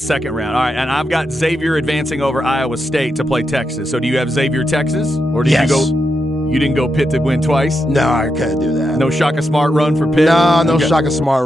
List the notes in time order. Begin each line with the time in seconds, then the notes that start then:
Already playing: D#2 D#3 A#3 D#4 F#4 G#4 D#5
5.50 G#4
10.96 D#3